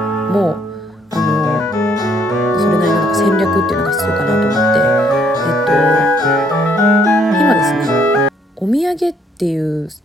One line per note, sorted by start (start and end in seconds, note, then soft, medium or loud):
0.00 0.91 A2 soft
0.00 0.95 A2 medium
0.00 1.09 A3 soft
0.00 0.72 C#4 medium
0.00 1.10 C#4 soft
0.00 1.11 E4 soft
0.00 0.87 A4 medium
1.11 1.42 A2 medium
1.11 1.95 A3 soft
1.11 1.97 E4 soft
1.16 1.41 A2 medium
1.16 1.61 C#5 medium
1.43 1.71 B2 medium
1.43 1.69 B2 medium
1.60 1.72 B4 medium
1.71 2.00 G#2 medium
1.71 1.98 G#2 medium
1.71 2.33 A4 medium
1.96 2.28 A2 medium
1.96 2.81 A3 medium
1.96 2.82 D4 soft
1.96 2.83 F#4 soft
2.01 2.27 A2 medium
2.01 2.87 F#4 medium
2.29 2.56 B2 medium
2.29 2.55 B2 medium
2.29 2.90 D5 medium
2.57 2.85 G#2 medium
2.57 2.84 G#2 medium
2.82 3.14 A2 medium
2.82 4.49 G#3 soft
2.82 4.50 D4 medium
2.82 3.70 E4 medium
2.82 4.51 E4 medium
2.87 3.12 A2 medium
2.87 3.34 C#5 medium
3.15 3.23 G#2 medium
3.15 3.40 G#2 medium
3.32 3.44 B4 medium
3.42 3.70 F#2 medium
3.42 3.68 F#2 medium
3.42 3.73 C#5 medium
3.71 3.79 E2 medium
3.71 3.96 E2 medium
3.71 4.54 B4 medium
3.71 3.88 D5 medium
3.87 4.00 F#5 medium
3.99 4.26 F#2 medium
3.99 4.24 F#2 medium
3.99 4.55 E5 medium
4.27 4.54 G#2 medium
4.27 4.52 G#2 medium
4.50 5.34 A3 medium
4.50 5.34 C#4 medium
4.50 5.35 E4 medium
4.55 4.80 A2 medium
4.55 4.82 A2 medium
4.55 5.37 C#5 medium
4.55 5.00 F#5 loud
4.83 5.08 B2 medium
4.83 5.10 B2 medium
4.99 5.12 E5 medium
5.10 5.37 C#3 medium
5.10 5.36 C#3 medium
5.10 5.66 D5 medium
5.35 5.66 B2 medium
5.35 6.18 D4 medium
5.35 6.18 E4 medium
5.39 5.64 B2 medium
5.39 6.21 B4 medium
5.66 5.94 C#3 medium
5.66 5.92 C#3 medium
5.66 6.24 G#5 loud
5.94 6.02 D3 medium
5.94 6.19 D3 medium
6.17 7.81 C#4 medium
6.17 7.82 E4 medium
6.22 6.49 C#3 medium
6.22 6.47 C#3 medium
6.22 7.07 A4 medium
6.22 6.36 F#5 loud
6.37 6.53 E5 medium
6.49 6.75 E3 medium
6.49 6.77 E3 medium
6.49 6.65 D5 loud
6.66 6.77 E5 medium
6.77 7.05 G#3 medium
6.77 7.02 G#3 medium
6.77 7.05 F#5 loud
7.04 7.29 A3 medium
7.04 7.33 A3 medium
7.04 7.87 E4 medium
7.04 7.19 G#5 loud
7.32 7.57 F#3 medium
7.32 7.59 F#3 medium
7.32 7.68 A5 loud
7.59 7.87 D3 medium
7.59 7.85 D3 medium
7.82 8.29 D4 medium
7.82 8.29 E4 medium
7.87 8.12 B2 medium
7.87 7.96 B2 medium
7.87 8.29 G#4 medium
7.87 8.17 E5 loud
8.15 8.29 C#3 medium
8.15 8.29 G#5 loud